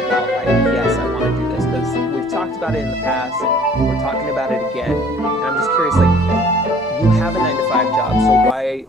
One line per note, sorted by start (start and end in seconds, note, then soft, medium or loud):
0.00 0.47 F#4 medium
0.09 0.18 C4 soft
0.09 0.18 F#4 soft
0.09 0.18 B4 medium
0.09 0.19 F#5 soft
0.28 0.36 C5 medium
0.46 0.76 A#1 medium
0.46 0.76 A#2 medium
0.46 0.54 C#4 soft
0.46 0.83 C#4 medium
0.46 0.55 G4 soft
0.46 0.68 C#5 medium
0.46 0.56 E5 soft
0.66 0.84 A#4 medium
0.83 1.13 B1 medium
0.83 1.13 B2 medium
0.83 0.92 B3 soft
0.83 1.20 E4 medium
0.83 0.92 G4 soft
0.83 0.92 A4 medium
0.83 0.91 E5 soft
1.03 1.21 G4 medium
1.20 1.50 B1 soft
1.20 1.50 B2 medium
1.20 1.28 B3 soft
1.20 1.56 D#4 soft
1.20 1.30 F#4 medium
1.20 1.28 A4 soft
1.20 1.28 D#5 soft
1.38 1.58 D#4 medium
1.56 1.87 E1 medium
1.56 1.87 E2 medium
1.56 2.50 E4 medium
1.56 1.91 G4 medium
1.94 2.03 B3 soft
1.94 2.03 E4 soft
1.94 2.03 G4 soft
1.94 2.02 E5 soft
2.13 2.20 G4 soft
2.32 2.40 B3 soft
2.32 2.40 G4 soft
2.32 2.39 B4 soft
2.32 2.40 E5 soft
2.51 2.69 A4 soft
2.69 2.98 A1 medium
2.69 2.98 A2 medium
2.69 3.38 E5 medium
3.05 3.33 C4 soft
3.05 3.33 A4 soft
3.05 3.33 E5 soft
3.05 3.12 A5 medium
3.30 3.42 C6 medium
3.41 3.69 C4 soft
3.41 3.69 A4 soft
3.41 4.14 D5 medium
3.41 3.70 E5 soft
3.41 3.60 B5 medium
3.60 3.66 A5 medium
3.78 4.07 C2 medium
3.78 4.07 C3 medium
3.78 4.67 E5 medium
4.14 4.41 A3 soft
4.14 4.41 A4 soft
4.14 4.50 C5 soft
4.14 4.42 E5 soft
4.51 4.78 A3 soft
4.51 4.78 A4 soft
4.51 4.87 C5 medium
4.51 4.79 E5 soft
4.87 5.15 D2 medium
4.87 5.15 D3 medium
4.87 5.23 B4 medium
5.23 5.50 A3 medium
5.23 5.59 A4 soft
5.23 5.50 A4 soft
5.23 5.50 F5 medium
5.23 5.45 D6 medium
5.47 5.59 F6 medium
5.59 5.87 A3 medium
5.59 5.87 A4 medium
5.59 5.95 B4 medium
5.59 5.86 F5 medium
5.59 5.77 E6 medium
5.77 5.95 D6 medium
5.95 6.23 F1 medium
5.95 6.23 F2 medium
5.95 6.31 A4 medium
5.95 6.84 A5 medium
6.31 6.57 A3 medium
6.31 6.57 A4 medium
6.31 6.58 D5 medium
6.31 6.67 F5 medium
6.66 6.94 A3 medium
6.66 6.94 A4 medium
6.66 6.93 D5 medium
6.66 7.01 D5 medium
7.02 7.30 A1 medium
7.02 7.30 A2 medium
7.02 8.10 C5 medium
7.38 7.65 C4 medium
7.38 7.65 F#4 medium
7.38 7.64 E5 medium
7.38 7.44 A5 medium
7.63 7.74 C6 medium
7.73 8.00 C4 medium
7.73 8.00 F#4 medium
7.73 8.01 E5 medium
7.73 7.79 B5 medium
7.92 7.98 A5 medium
8.09 8.37 A1 medium
8.09 8.37 A2 medium
8.09 8.45 A4 medium
8.09 8.51 F#5 medium
8.44 8.51 B3 medium
8.44 8.51 F#4 medium
8.44 8.51 B4 medium
8.44 8.51 D#5 medium